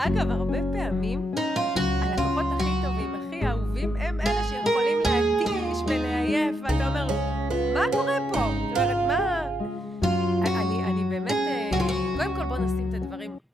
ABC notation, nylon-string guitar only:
X:1
M:4/4
L:1/8
Q:1/4=72
K:C#mix
V:1 name="Nylon-string guitar" clef=bass
F, C F, C F, C F, C | G, G, G, G, G, G, G, G, | C, G, E G G, E G G, | F, C F, C F, C F, C |]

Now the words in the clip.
אגב, הרבה פעמים הלקוחות הכי טובים, הכי אהובים, הם אלה שיכולים להתיש ולעייף, ואתה אומר, מה קורה פה? זאת אומרת, מה... אני, אני באמת, אה, קודם כל בוא נשים את הדברים,